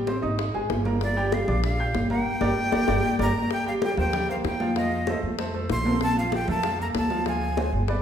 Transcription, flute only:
1.03 D5
1.34 F5
1.64 F5
2.12 G5
3.22 A#5
3.53 G5
3.68 F5
3.84 G5
4.00 G5
4.31 F5
4.46 G5
4.78 D#5
5.72 C6
6.03 A5
6.19 F5
6.35 G5
6.51 A5
6.82 A#5
6.97 A5
7.28 G#5

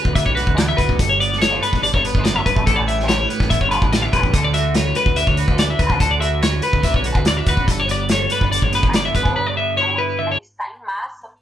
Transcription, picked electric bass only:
0.05 D2
0.15 D2
0.26 B1
0.47 D2
0.79 D2
0.89 D2
1.00 G1
1.73 G1
1.94 G1
2.15 G1
2.46 G1
2.56 G1
2.67 A1
3.40 A1
3.50 A1
3.61 G1
3.82 A1
4.14 A1
4.23 A1
4.34 D2
5.06 D2
5.27 D2
5.48 D2
5.79 D2
5.90 D2
6.01 D2
6.73 D2
6.84 D2
6.94 B1
7.15 D2
7.46 D2
7.57 A1
7.68 G1
8.41 G1
8.63 G1
8.83 G1
9.15 G1
9.25 G1

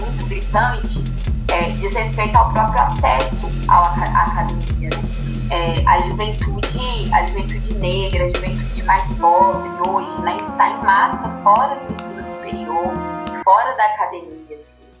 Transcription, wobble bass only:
0.00 F1
1.27 F1
1.49 F1
2.34 F1
2.99 F1
4.70 F1
6.41 F1
6.63 F#1
6.84 F1
8.13 F1
8.34 F1
8.98 F1

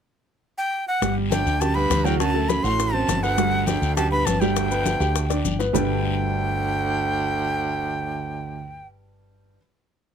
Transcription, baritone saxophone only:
1.30 D2
1.61 F#2
1.76 G2
2.06 E2
2.20 F#2
2.49 F#2
2.64 A2
2.93 F#2
3.23 D2
3.67 D2
3.96 F#2
4.11 G2
4.26 F#2
4.41 D2
5.74 D2

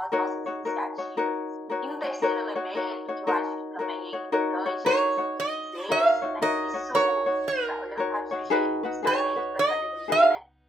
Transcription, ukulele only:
0.12 D#4 F#4 A#4 C#5
0.46 D#4 F#4 C#5
0.65 D#4 F#4 A#4 C#5
0.98 D#4 F#4 C#5
1.17 D#4 F#4 A#4 C#5
1.70 D#4 F#4 A#4 C#5
2.02 D#4 F#4 C#5
2.22 D#4 F#4 A#4 C#5
2.55 D#4 F#4 C#5
2.75 D#4 F#4 A#4 C#5
3.08 D#4 F#4 C#5
3.27 D#4 F#4 A#4 C#5
3.79 D#4 F#4 A#4 C#5
4.13 D#4 F#4 C#5
4.32 D#4 F#4 A#4 C#5
4.66 D#4 F#4 C#5
4.85 D#4 F#4 A#4 C#5
5.18 D#4 F#4 C#5
5.89 D#4 F#4 A#4 C#5
6.22 D#4 F#4 C#5
6.42 D#4 F#4 A#4 C#5
6.74 D#4 F#4 C#5
6.94 D#4 F#4 A#4 C#5
7.26 D#4 F#4 C#5
7.97 D#4 F#4 A#4 C#5
8.31 D#4 F#4 C#5
8.50 D#4 F#4 G#4 B4
8.83 D#4 F#4 B4
9.03 D#4 F#4 G#4 B4
9.36 D#4 F#4 B4
10.08 D#4 F#4 G#4 B4

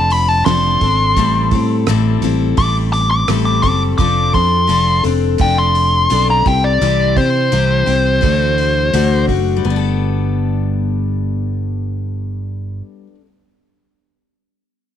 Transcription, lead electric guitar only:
Already playing: A5
0.12 B5
0.28 A5
0.45 C6
2.58 D6
2.93 D6
3.11 D6
3.45 D6
3.63 D6
3.98 D6
4.34 C6
5.41 G5
5.58 C6
6.30 A#5
6.47 G5
6.64 D5
7.17 C5

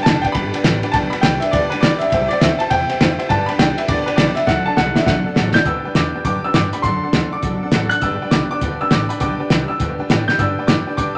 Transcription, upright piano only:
0.03 A5
0.22 G5
0.32 B5
0.92 A5
1.10 B5
1.21 G5
1.40 E5
1.51 D5
1.70 B4
1.80 D5
1.99 E5
2.10 E5
2.28 D5
2.40 E5
2.59 A5
2.70 G5
3.29 A5
3.46 B5
3.59 G5
3.77 E5
3.88 D5
4.06 B4
4.16 D5
4.35 E5
4.47 F#5
4.66 A5
4.77 F#5
4.95 E5
5.06 F#5
5.54 G6
5.66 E6
5.95 D6
6.25 D6
6.44 E6
6.54 D6
6.73 B5
6.82 C6
7.32 D6
7.89 F#6
8.02 E6
8.31 D6
8.51 D6
8.81 E6
8.93 D6
9.09 B5
9.20 D6
9.68 E6
10.28 G6
10.39 E6
10.67 D6
10.97 D6

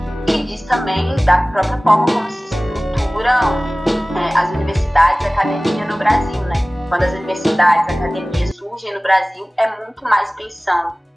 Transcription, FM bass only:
Already playing: E1
0.96 E2
1.17 A1
1.62 A1
2.52 A1
2.75 D1
3.42 D1
4.54 D2
4.76 E1
5.20 E1
6.10 E1
6.34 B1
7.89 E1
8.34 A1

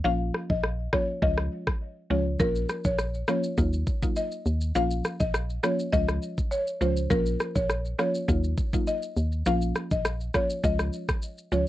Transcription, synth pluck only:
0.04 F3 A#3 C#4 F4
0.93 F3 A#3 C#4 F4
1.22 F3 G#3 C#4 F4
2.10 F3 G#3 C#4 F4
2.40 F3 A#3 C#4 F4
3.28 F3 A#3 C#4 F4
3.58 F#3 A#3 D#4 F4
4.02 F#3 A#3 D#4 F4
4.75 F3 A#3 C#4 F4
5.63 F3 A#3 C#4 F4
5.93 F3 G#3 C#4 F4
6.81 F3 G#3 C#4 F4
7.10 F3 A#3 C#4 F4
7.98 F3 A#3 C#4 F4
8.28 F#3 A#3 D#4 F4
8.73 F#3 A#3 D#4 F4
9.46 F3 A#3 C#4 F4
10.34 F3 A#3 C#4 F4
10.63 F3 G#3 C#4 F4
11.52 F3 G#3 C#4 F4

